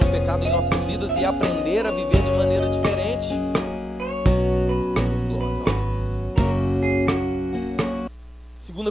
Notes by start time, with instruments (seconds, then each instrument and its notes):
Already playing: clean electric guitar C#5
0.00 fingered electric bass F1, steel-string acoustic guitar F3 B3 C#4 G#4, kick, closed hi-hat
0.45 clean electric guitar F5
0.71 steel-string acoustic guitar F3 B3 C#4 G#4, cross-stick, closed hi-hat
1.09 clean electric guitar E5
1.16 steel-string acoustic guitar B3 C#4 G#4, clean electric guitar F5
1.41 steel-string acoustic guitar F3 B3 C#4 G#4, clean electric guitar D#5, cross-stick, closed hi-hat
1.80 clean electric guitar B4
1.87 clean electric guitar C#5
2.12 fingered electric bass F#1, steel-string acoustic guitar F#2 C#3 F#3 A#3 C#4 G#4, clean electric guitar C#5, kick, closed hi-hat
2.59 clean electric guitar D#5
2.83 steel-string acoustic guitar F#3 A#3 C#4 G#4, clean electric guitar D#5, cross-stick, closed hi-hat
3.30 steel-string acoustic guitar F#3 A#3 C#4 G#4
3.54 steel-string acoustic guitar F#3 A#3 C#4 G#4, cross-stick, closed hi-hat
4.00 clean electric guitar C#5
4.25 fingered electric bass B1, steel-string acoustic guitar B2 F#3 B3 C#4 F#4, kick, closed hi-hat
4.69 clean electric guitar B4
4.96 fingered electric bass A#1, steel-string acoustic guitar F#3 B3 C#4 F#4, cross-stick, closed hi-hat
5.41 clean electric guitar B4
5.66 fingered electric bass G#1, steel-string acoustic guitar F#3 B3 C#4 F#4, clean electric guitar B4, cross-stick, closed hi-hat
6.36 fingered electric bass F#1, steel-string acoustic guitar F#2 C#3 F#3 A#3 C#4 F#4, clean electric guitar A#4, kick, closed hi-hat
6.83 clean electric guitar G#4
7.07 steel-string acoustic guitar F#3 A#3 C#4 F#4, clean electric guitar F#4, cross-stick, closed hi-hat
7.53 steel-string acoustic guitar F#3 A#3 C#4 F#4
7.78 steel-string acoustic guitar F#3 A#3 C#4 F#4, cross-stick, closed hi-hat